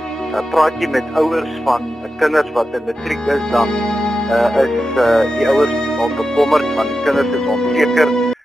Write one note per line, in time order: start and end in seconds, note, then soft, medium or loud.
0.00 2.98 D#2 medium
0.00 0.15 A#3 soft
0.00 0.15 D#4 soft
0.00 2.42 D#4 medium
0.00 0.15 F#4 soft
0.00 2.38 F#4 medium
0.00 2.72 F#4 medium
0.19 0.72 A#3 soft
0.19 0.72 D#4 soft
0.19 0.72 F#4 soft
0.76 1.30 A#2 medium
1.32 2.39 A#3 soft
1.32 2.39 D#4 soft
1.32 2.39 F#4 soft
2.44 2.94 A#3 soft
2.44 2.94 D#4 soft
2.44 2.94 F#4 soft
2.96 3.49 D#2 medium
2.96 4.55 G#3 loud
2.96 4.55 G#4 medium
3.50 4.49 A#3 medium
3.50 4.49 D#4 medium
3.50 4.50 F#4 medium
4.53 4.80 A#3 medium
4.53 5.01 A#3 medium
4.53 5.01 D#4 soft
4.53 5.02 F#4 medium
4.53 4.80 A#4 medium
4.53 4.81 A#4 medium
4.78 5.06 C#4 medium
4.78 5.06 C#5 medium
5.04 5.55 A#2 medium
5.04 6.12 D#4 loud
5.04 6.12 D#5 medium
5.58 6.58 A#3 medium
5.58 6.58 D#4 medium
5.58 6.58 F#4 medium
6.10 7.11 C#4 loud
6.10 7.12 C#5 medium
6.10 7.15 C#5 medium
6.62 7.08 A#3 soft
6.62 7.09 D#4 soft
6.62 7.09 F#4 medium
7.12 7.62 F#2 medium
7.12 8.33 B3 loud
7.12 8.33 B4 medium
7.64 8.33 A#3 medium
7.64 8.33 D#4 soft
7.64 8.33 F#4 medium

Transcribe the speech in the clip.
Uh, praat jy met ouers van uh, kinders wat in matriek is, dan uh, is uh, die ouers al bekommerd want die kinders is onseker.